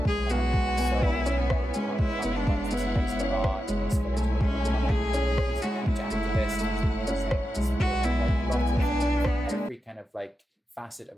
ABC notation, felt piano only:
X:1
M:4/4
L:1/8
Q:1/4=124
K:C#phr
V:1 name="Felt piano"
G, B, G, B, B, C c G, | G, B, G, B, B, C c G, | G, A, G, A, A, C c G, | G, A, G, A, A, C c G, |
G, B, G, B, B, D d G, |]